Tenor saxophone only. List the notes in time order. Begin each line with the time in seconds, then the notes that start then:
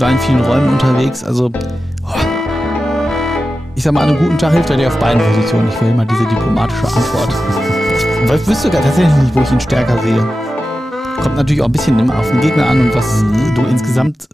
0.07 E4
0.38 D4
0.67 C4
2.18 E4
2.48 E4
2.78 D4
3.08 E4
3.99 D5
4.15 G#4
4.29 E4
4.45 D4
4.59 G#3
4.75 E3
4.88 D#3
5.05 D3
5.19 E3
6.09 G4
6.26 E4
6.39 G4
6.56 G4
6.70 E4
6.86 G4
7.01 G4
7.17 E4
7.30 G4
7.60 A4
9.71 D5
9.87 C5
10.02 A4
10.18 G4
10.31 E4
10.47 D4
10.61 C4
10.92 C4
12.12 A4
13.02 G4
13.32 E4
13.63 E4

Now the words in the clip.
war in vielen Räumen unterwegs. Also, boah, ich sag mal, an einem guten Tag hilft er dir auf beiden Positionen. Ich wähle mal diese diplomatische Antwort. ich wüsste gar tatsächlich nicht, wo ich ihn stärker sehe. Kommt natürlich auch ein bisschen immer auf den Gegner an und was Mhm. äh, du insgesamt,